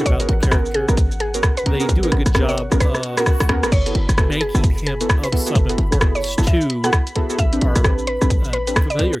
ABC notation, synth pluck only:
X:1
M:4/4
L:1/16
Q:"Swing 16ths" 1/4=131
K:F#m
V:1 name="Synth pluck"
c2 z4 G2 z2 G2 z B z2 | z4 z c2 z B2 z ^A z4 | c2 z4 G2 z2 G2 z B z2 | z4 z c2 z e2 z f z4 |
e2 z4 B2 z2 B2 z d z2 |]